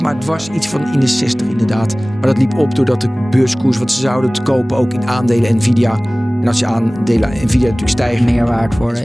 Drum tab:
HH |----------------|----------------|----------------|----------------|
CP |----------------|----------------|----------------|----------------|
BD |----------------|----------------|----------------|----------------|

HH |xxxxxxxxxxxxx--x|
CP |--------x-------|
BD |o--o--o---o---o-|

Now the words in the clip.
Maar het was iets van in de 60 inderdaad. Maar dat liep op doordat de beurskoers wat ze zouden te kopen ook in aandelen Nvidia. En als je aandelen Nvidia natuurlijk stijgen. meer waard worden.